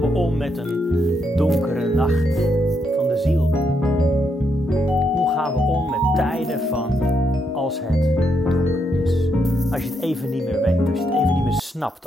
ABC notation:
X:1
M:4/4
L:1/16
Q:"Swing 16ths" 1/4=103
K:Bbm
V:1 name="Vibraphone"
=A z3 F2 _A B d2 c B A2 B c | _c3 d3 e2 f2 e d2 z3 | d g2 g f e g a b g2 f e e f e | f2 e4 c2 =A3 B3 A2 |
z6 B c d e2 f g a2 z |]
V:2 name="Reed electric piano"
[F,B,DA]6 z4 [F,B,DA]4 z2 | [G,_CEGA]6 z2 [F,CDA]2 [F,CDA]4 z2 | [G,B,EGA]6 z4 [G,=A,B,EG]4 z2 | [G,CEB]6 z2 [F,CE=A]2 [F,CEF]4 z2 |
[A,CDB]6 z4 [A,CDAB]4 z2 |]
V:3 name="Fingered electric bass" clef=bass
B,,,3 z3 F,,2 z F,,2 z2 E,, E,,2 | A,,,3 z3 E,,2 D,, D, D,, E,, D,, z D,,2 | G,,,3 z3 D,,2 z D,,2 z4 C,, | C,,3 z3 E,,2 F,,,2 F,,,2 z G,,, F,,,2 |
B,,,3 z6 F,,2 z2 F,, A,,,2 |]